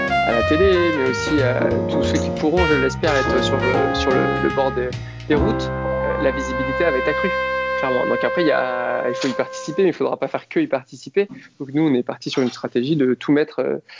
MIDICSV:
0, 0, Header, 1, 7, 480
1, 0, Start_track
1, 0, Tempo, 328407
1, 1538, Time_signature, 4, 2, 24, 8
1, 4423, Tempo, 350467
1, 5383, Tempo, 382897
1, 6343, Tempo, 434153
1, 7303, Tempo, 468384
1, 13975, End_track
2, 0, Start_track
2, 0, Title_t, "Trumpet"
2, 0, Program_c, 0, 56
2, 149, Note_on_c, 0, 77, 95
2, 405, Note_off_c, 0, 77, 0
2, 461, Note_on_c, 0, 75, 100
2, 1045, Note_off_c, 0, 75, 0
2, 1094, Note_on_c, 0, 72, 88
2, 1414, Note_on_c, 0, 70, 78
2, 1436, Note_off_c, 0, 72, 0
2, 2343, Note_off_c, 0, 70, 0
2, 3773, Note_on_c, 0, 70, 103
2, 4215, Note_off_c, 0, 70, 0
2, 4463, Note_on_c, 0, 68, 89
2, 5164, Note_off_c, 0, 68, 0
2, 5226, Note_on_c, 0, 70, 96
2, 5385, Note_off_c, 0, 70, 0
2, 5414, Note_on_c, 0, 68, 86
2, 6775, Note_off_c, 0, 68, 0
2, 7315, Note_on_c, 0, 72, 84
2, 11929, Note_off_c, 0, 72, 0
2, 13975, End_track
3, 0, Start_track
3, 0, Title_t, "Upright piano"
3, 0, Program_c, 1, 0
3, 0, Note_on_c, 1, 48, 53
3, 0, Note_on_c, 1, 55, 60
3, 0, Note_on_c, 1, 65, 53
3, 0, Note_on_c, 1, 70, 49
3, 0, Note_on_c, 1, 75, 64
3, 343, Note_off_c, 1, 55, 0
3, 348, Note_off_c, 1, 48, 0
3, 349, Note_off_c, 1, 65, 0
3, 354, Note_off_c, 1, 70, 0
3, 361, Note_off_c, 1, 75, 0
3, 2316, Note_on_c, 1, 53, 66
3, 2330, Note_on_c, 1, 58, 56
3, 2333, Note_on_c, 1, 63, 64
3, 2340, Note_on_c, 1, 68, 59
3, 2356, Note_on_c, 1, 73, 67
3, 2764, Note_off_c, 1, 53, 0
3, 2771, Note_off_c, 1, 58, 0
3, 2773, Note_off_c, 1, 63, 0
3, 2776, Note_off_c, 1, 68, 0
3, 2784, Note_off_c, 1, 73, 0
3, 2789, Note_on_c, 1, 53, 69
3, 2794, Note_on_c, 1, 58, 61
3, 2806, Note_on_c, 1, 63, 53
3, 2808, Note_on_c, 1, 68, 58
3, 2820, Note_on_c, 1, 73, 73
3, 3414, Note_off_c, 1, 53, 0
3, 3416, Note_off_c, 1, 58, 0
3, 3423, Note_off_c, 1, 63, 0
3, 3424, Note_off_c, 1, 68, 0
3, 3430, Note_off_c, 1, 73, 0
3, 4725, Note_on_c, 1, 53, 69
3, 4732, Note_on_c, 1, 58, 58
3, 4732, Note_on_c, 1, 63, 60
3, 4746, Note_on_c, 1, 68, 60
3, 4749, Note_on_c, 1, 73, 66
3, 5350, Note_off_c, 1, 53, 0
3, 5354, Note_off_c, 1, 58, 0
3, 5354, Note_off_c, 1, 63, 0
3, 5361, Note_off_c, 1, 68, 0
3, 5362, Note_off_c, 1, 73, 0
3, 5380, Note_on_c, 1, 56, 68
3, 5390, Note_on_c, 1, 79, 61
3, 5394, Note_on_c, 1, 61, 60
3, 5402, Note_on_c, 1, 72, 57
3, 5406, Note_on_c, 1, 77, 69
3, 5819, Note_off_c, 1, 56, 0
3, 5833, Note_off_c, 1, 61, 0
3, 5836, Note_off_c, 1, 79, 0
3, 5838, Note_on_c, 1, 56, 65
3, 5840, Note_off_c, 1, 72, 0
3, 5844, Note_off_c, 1, 77, 0
3, 5852, Note_on_c, 1, 61, 58
3, 5859, Note_on_c, 1, 72, 57
3, 5861, Note_on_c, 1, 67, 60
3, 5869, Note_on_c, 1, 77, 73
3, 6117, Note_off_c, 1, 56, 0
3, 6124, Note_off_c, 1, 61, 0
3, 6127, Note_off_c, 1, 72, 0
3, 6129, Note_off_c, 1, 67, 0
3, 6133, Note_off_c, 1, 77, 0
3, 7253, Note_on_c, 1, 36, 64
3, 7288, Note_on_c, 1, 48, 60
3, 7316, Note_on_c, 1, 55, 63
3, 7346, Note_on_c, 1, 64, 66
3, 7383, Note_on_c, 1, 67, 67
3, 7801, Note_on_c, 1, 72, 41
3, 7879, Note_on_c, 1, 76, 40
3, 7961, Note_on_c, 1, 81, 38
3, 8058, Note_on_c, 1, 86, 39
3, 8156, Note_on_c, 1, 91, 35
3, 8273, Note_on_c, 1, 96, 37
3, 11996, Note_off_c, 1, 36, 0
3, 12029, Note_off_c, 1, 48, 0
3, 12056, Note_off_c, 1, 55, 0
3, 12086, Note_off_c, 1, 64, 0
3, 12123, Note_off_c, 1, 67, 0
3, 12500, Note_off_c, 1, 72, 0
3, 12577, Note_off_c, 1, 76, 0
3, 12660, Note_off_c, 1, 81, 0
3, 12756, Note_off_c, 1, 86, 0
3, 12827, Note_off_c, 1, 91, 0
3, 12885, Note_off_c, 1, 96, 0
3, 13975, End_track
4, 0, Start_track
4, 0, Title_t, "Upright bass"
4, 0, Program_c, 2, 32
4, 115, Note_on_c, 2, 37, 78
4, 573, Note_off_c, 2, 37, 0
4, 598, Note_on_c, 2, 41, 86
4, 1054, Note_off_c, 2, 41, 0
4, 1073, Note_on_c, 2, 43, 77
4, 1531, Note_off_c, 2, 43, 0
4, 1545, Note_on_c, 2, 44, 72
4, 1707, Note_off_c, 2, 44, 0
4, 1707, Note_on_c, 2, 39, 58
4, 1849, Note_off_c, 2, 39, 0
4, 1857, Note_on_c, 2, 37, 60
4, 1996, Note_off_c, 2, 37, 0
4, 2005, Note_on_c, 2, 46, 81
4, 2475, Note_off_c, 2, 46, 0
4, 2483, Note_on_c, 2, 43, 80
4, 2950, Note_off_c, 2, 43, 0
4, 2958, Note_on_c, 2, 41, 84
4, 3430, Note_off_c, 2, 41, 0
4, 3441, Note_on_c, 2, 39, 82
4, 3914, Note_off_c, 2, 39, 0
4, 3927, Note_on_c, 2, 36, 85
4, 4405, Note_off_c, 2, 36, 0
4, 4418, Note_on_c, 2, 34, 92
4, 4878, Note_off_c, 2, 34, 0
4, 4887, Note_on_c, 2, 32, 85
4, 5361, Note_off_c, 2, 32, 0
4, 5369, Note_on_c, 2, 34, 77
4, 5645, Note_off_c, 2, 34, 0
4, 5850, Note_on_c, 2, 36, 91
4, 6319, Note_off_c, 2, 36, 0
4, 6326, Note_on_c, 2, 37, 83
4, 6784, Note_off_c, 2, 37, 0
4, 6794, Note_on_c, 2, 34, 87
4, 7282, Note_off_c, 2, 34, 0
4, 7305, Note_on_c, 2, 36, 79
4, 12003, Note_off_c, 2, 36, 0
4, 13975, End_track
5, 0, Start_track
5, 0, Title_t, "Cymbal swell"
5, 7604, Note_on_c, 9, 59, 44
5, 11036, Note_off_c, 9, 59, 0
5, 13975, End_track
6, 0, Start_track
6, 0, Title_t, "Muted upright bass strokes"
6, 5675, Note_on_c, 9, 29, 37
6, 5800, Note_off_c, 9, 29, 0
6, 13975, End_track
7, 0, Start_track
7, 0, Title_t, "Drums"
7, 107, Note_on_c, 9, 44, 64
7, 107, Note_on_c, 9, 51, 72
7, 253, Note_off_c, 9, 44, 0
7, 253, Note_off_c, 9, 51, 0
7, 408, Note_on_c, 9, 51, 41
7, 410, Note_on_c, 9, 38, 57
7, 555, Note_off_c, 9, 51, 0
7, 556, Note_off_c, 9, 38, 0
7, 586, Note_on_c, 9, 51, 58
7, 733, Note_off_c, 9, 51, 0
7, 887, Note_on_c, 9, 36, 59
7, 1033, Note_off_c, 9, 36, 0
7, 1059, Note_on_c, 9, 44, 49
7, 1059, Note_on_c, 9, 51, 73
7, 1206, Note_off_c, 9, 44, 0
7, 1206, Note_off_c, 9, 51, 0
7, 1356, Note_on_c, 9, 51, 46
7, 1502, Note_off_c, 9, 51, 0
7, 1548, Note_on_c, 9, 51, 59
7, 1694, Note_off_c, 9, 51, 0
7, 1848, Note_on_c, 9, 51, 46
7, 1850, Note_on_c, 9, 38, 57
7, 1994, Note_off_c, 9, 51, 0
7, 1996, Note_off_c, 9, 38, 0
7, 2017, Note_on_c, 9, 44, 67
7, 2017, Note_on_c, 9, 51, 66
7, 2164, Note_off_c, 9, 44, 0
7, 2164, Note_off_c, 9, 51, 0
7, 2493, Note_on_c, 9, 51, 52
7, 2640, Note_off_c, 9, 51, 0
7, 2971, Note_on_c, 9, 44, 55
7, 2971, Note_on_c, 9, 51, 73
7, 3117, Note_off_c, 9, 44, 0
7, 3117, Note_off_c, 9, 51, 0
7, 3275, Note_on_c, 9, 51, 45
7, 3421, Note_off_c, 9, 51, 0
7, 3454, Note_on_c, 9, 51, 62
7, 3601, Note_off_c, 9, 51, 0
7, 3756, Note_on_c, 9, 51, 72
7, 3757, Note_on_c, 9, 36, 75
7, 3902, Note_off_c, 9, 51, 0
7, 3903, Note_off_c, 9, 36, 0
7, 3944, Note_on_c, 9, 44, 68
7, 4090, Note_off_c, 9, 44, 0
7, 4434, Note_on_c, 9, 51, 61
7, 4571, Note_off_c, 9, 51, 0
7, 4723, Note_on_c, 9, 36, 44
7, 4860, Note_off_c, 9, 36, 0
7, 4904, Note_on_c, 9, 44, 56
7, 4904, Note_on_c, 9, 51, 69
7, 5041, Note_off_c, 9, 44, 0
7, 5041, Note_off_c, 9, 51, 0
7, 5199, Note_on_c, 9, 51, 49
7, 5336, Note_off_c, 9, 51, 0
7, 5392, Note_on_c, 9, 51, 59
7, 5393, Note_on_c, 9, 38, 38
7, 5517, Note_off_c, 9, 51, 0
7, 5518, Note_off_c, 9, 38, 0
7, 5675, Note_on_c, 9, 36, 55
7, 5800, Note_off_c, 9, 36, 0
7, 5856, Note_on_c, 9, 44, 57
7, 5856, Note_on_c, 9, 51, 79
7, 5981, Note_off_c, 9, 44, 0
7, 5981, Note_off_c, 9, 51, 0
7, 6159, Note_on_c, 9, 38, 30
7, 6285, Note_off_c, 9, 38, 0
7, 6349, Note_on_c, 9, 51, 58
7, 6460, Note_off_c, 9, 51, 0
7, 6818, Note_on_c, 9, 44, 60
7, 6818, Note_on_c, 9, 51, 72
7, 6929, Note_off_c, 9, 44, 0
7, 6929, Note_off_c, 9, 51, 0
7, 7122, Note_on_c, 9, 51, 44
7, 7232, Note_off_c, 9, 51, 0
7, 7308, Note_on_c, 9, 36, 55
7, 7308, Note_on_c, 9, 49, 57
7, 7410, Note_off_c, 9, 36, 0
7, 7411, Note_off_c, 9, 49, 0
7, 13975, End_track
0, 0, End_of_file